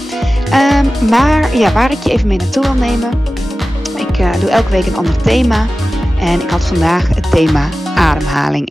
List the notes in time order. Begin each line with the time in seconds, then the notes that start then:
Already playing: B3 F4
0.12 B3 F4 G#4 B4 F5, closed hi-hat
0.22 G#1 D#4, kick
0.36 B3, closed hi-hat
0.47 G#2 F3, finger snap, open hi-hat
0.60 B3 D#5, closed hi-hat
0.70 G#1 D#4 D#5, kick, clap
0.84 B3 F4 G#4 A#4, closed hi-hat
0.95 G#1 D#4, open hi-hat
1.08 B3, closed hi-hat
1.19 F2 F3 B3 F4 G#4 B4 D#5, kick, clap
1.33 B3, closed hi-hat
1.43 G#1 B3 D#4 F4 G#4 A#4, finger snap, open hi-hat
1.57 B3 D#5, closed hi-hat
1.67 G#2 D#4 D#5, kick, clap
1.81 B3, closed hi-hat
1.92 F3, open hi-hat
2.05 B3, closed hi-hat
2.16 F#1 G#3 D#4 A#4, kick
2.30 C#4
2.40 F#2 D#4, finger snap, open hi-hat
2.54 C#4, closed hi-hat
2.64 F#1 F#3, kick, clap
2.78 C#4 D#4 F#4 G#4 A#4, closed hi-hat
2.88 F#1 D#4, open hi-hat
3.02 C#4, closed hi-hat
3.12 D#4, kick
3.26 F#1 C#4, closed hi-hat
3.37 D#1 F#3, finger snap, open hi-hat
3.50 C#4, closed hi-hat
3.60 A#1 D#4, kick, clap
3.75 C#4
3.85 D#4, open hi-hat
3.99 C#4 D#4 F#4 G#4 C#5, closed hi-hat
4.09 F#1 F#3, kick
4.23 C#4, closed hi-hat
4.34 F#2 D#4, finger snap, open hi-hat
4.47 C#4, closed hi-hat
4.57 F#1 D#4, kick, clap
4.71 C#4 D#4 F#4 G#4 A#4, closed hi-hat
4.82 F#1 F#3, open hi-hat
4.96 C#4, closed hi-hat
5.06 D#2 D#4 F#4 G#4 C#5, kick, clap
5.20 C#4, closed hi-hat
5.30 C#2 D#4, finger snap, open hi-hat
5.44 C#4, closed hi-hat
5.54 F#3, kick, clap
5.68 C#4 D#4 F#4 G#4 A#4, closed hi-hat
5.79 F#2 D#4, open hi-hat
5.92 F#1 C#4 D#4 F#4 A#4, closed hi-hat
6.03 D#2 F#3 C#5, kick
6.17 D#4
6.27 D#1 C#4, finger snap, open hi-hat
6.41 D#4, closed hi-hat
6.51 D#2 F#4, kick, clap
6.65 C#4 D#4 F#4 A#4, closed hi-hat
6.75 D#2 F#3, open hi-hat
6.89 D#4, closed hi-hat
7.00 C#4, kick
7.13 D#2 D#4, closed hi-hat
7.24 C#2 F#4 A#5, finger snap, open hi-hat
7.38 D#4, closed hi-hat
7.48 G#2 F#3, kick, clap
7.62 D#4
7.72 C#4, open hi-hat
7.86 C#4 D#4 F#4 C#5 F#5, closed hi-hat
7.96 D#2 F#4, kick
8.10 D#4, closed hi-hat
8.21 D#1 F#3, finger snap, open hi-hat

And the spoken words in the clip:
Um, maar ja, waar ik je even mee naartoe wil nemen. Ik uh, doe elke week een ander thema. En ik had vandaag het thema ademhaling.